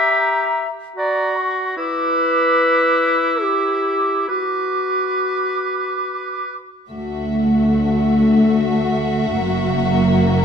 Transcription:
Already playing: oboe G4, clarinet E5, flute section A#5
0.96 oboe F#4, clarinet D5, flute section A#5
1.37 flute section C#6
1.77 oboe E4, clarinet B4, flute section D6
3.42 clarinet G4, flute section D6
4.28 clarinet F#4, oboe B4, flute section D6
6.91 double bass section D2, cello section D2, viola section A3, violin section F#4 E5
9.39 double bass section F#1, cello section F#2, viola section A#3

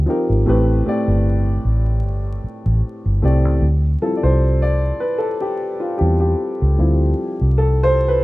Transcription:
0.06 grand piano F3 C4 D#4 G4 A#4
0.30 fingered electric bass G#1
0.46 fingered electric bass A1, grand piano A2 A3 C4 G4 B4
0.85 grand piano A2 A3 C4 G4 D5, muted fingered electric bass stroke
1.08 fingered electric bass G1
1.65 fingered electric bass A1
2.05 fingered electric bass G1
2.44 muted fingered electric bass stroke
2.66 fingered electric bass A1
3.06 fingered electric bass G1
3.22 fingered electric bass C2, grand piano A2 A3 C4 G4 D5
3.45 fingered electric bass C#2
3.61 fingered electric bass D2
4.02 grand piano F3 G3 C4 E4 A4
4.17 grand piano D5
4.23 fingered electric bass C2, grand piano C5
4.62 grand piano D5
5.00 grand piano B4
5.18 grand piano A4
5.41 grand piano G4
5.80 grand piano F4
5.98 fingered electric bass E2, grand piano G3 C4 E4 F4 G4
6.20 grand piano G4
6.62 fingered electric bass C#2
6.78 fingered electric bass D2, grand piano F3 G3 C4 E4
7.41 fingered electric bass C2
7.58 grand piano A4
7.83 grand piano C5
8.08 grand piano B4

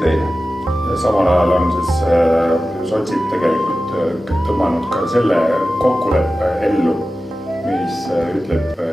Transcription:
Already playing: harmonium C2 G2
0.04 bansuri B5, tabla tin, tabla ge
0.66 bansuri D6, tabla na, tabla ge
0.97 tabla ge
1.13 bansuri C6
1.27 bansuri B5, tabla na, tabla ge
1.39 bansuri C6
1.58 tabla ge
1.88 bansuri G5, tabla na, tabla ge
2.49 tabla na
2.79 tabla na
3.09 bansuri B5, tabla te
3.39 bansuri C6, tabla te
3.70 tabla na
4.30 bansuri B5, tabla tin, tabla ge
4.88 bansuri D6, tabla na
5.34 bansuri C6
5.49 bansuri C6, tabla te
5.67 tabla te
5.82 tabla ke
5.97 tabla te
6.11 bansuri B5, tabla na, tabla ge
6.15 bansuri G5
6.71 tabla na
7.01 tabla na
7.31 tabla na
7.47 bansuri E5
7.63 bansuri G5
7.92 tabla te
8.06 tabla te
8.21 tabla ke
8.37 tabla te
8.52 bansuri D5, tabla tin, tabla ge

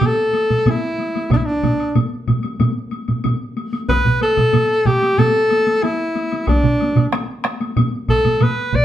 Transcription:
0.01 taiko low-mid, taiko mid, taiko high, high woodblock
0.06 alto saxophone A4
0.33 taiko high, high woodblock
0.50 taiko low-mid, taiko mid, taiko high, high woodblock
0.66 taiko low-mid, taiko mid, taiko high, high woodblock
0.70 alto saxophone E4
0.99 taiko high, high woodblock
1.15 taiko high, high woodblock
1.31 alto saxophone D4, taiko, taiko low-mid, taiko mid, taiko high, high woodblock
1.37 alto saxophone E4
1.45 alto saxophone D4
1.63 taiko low-mid, taiko mid, taiko high, high woodblock
1.80 high woodblock
1.95 taiko low-mid, taiko mid, taiko high, high woodblock
2.27 taiko low-mid, taiko mid, taiko high, high woodblock
2.43 taiko high, high woodblock
2.60 taiko low-mid, taiko mid, taiko high, high woodblock
2.91 taiko high, high woodblock
3.08 taiko low-mid, taiko mid, taiko high, high woodblock
3.24 taiko low-mid, taiko mid, taiko high, high woodblock
3.57 taiko high, high woodblock
3.73 taiko high, high woodblock
3.88 alto saxophone B4, taiko, taiko high, high woodblock
4.05 taiko low-mid, taiko mid
4.21 alto saxophone A4, taiko high, high woodblock
4.37 taiko low-mid, taiko mid, high woodblock
4.53 taiko low-mid, taiko mid, taiko high, high woodblock
4.85 alto saxophone G4, taiko low-mid, taiko mid, taiko high, high woodblock
5.02 taiko high, high woodblock
5.18 alto saxophone A4, taiko low-mid, taiko mid, taiko high, high woodblock
5.50 taiko high, high woodblock
5.67 taiko high, high woodblock
5.82 alto saxophone E4, taiko high, high woodblock
6.15 taiko high, high woodblock
6.32 taiko high, high woodblock
6.47 alto saxophone D4, taiko, taiko high, high woodblock
6.63 taiko low-mid, taiko mid
6.80 taiko high, high woodblock
6.96 taiko low-mid, taiko mid, taiko high, high woodblock
7.12 taiko rim, taiko high, high woodblock
7.44 taiko rim, taiko high, high woodblock
7.60 taiko high, high woodblock
7.76 taiko low-mid, taiko mid, taiko high, high woodblock
8.08 alto saxophone A4, taiko, taiko low-mid, taiko mid, taiko high, high woodblock
8.25 taiko low-mid, taiko mid, taiko high, high woodblock
8.41 alto saxophone B4, taiko low-mid, taiko mid, taiko high, high woodblock
8.73 alto saxophone D5, taiko, taiko low-mid, taiko mid, taiko high

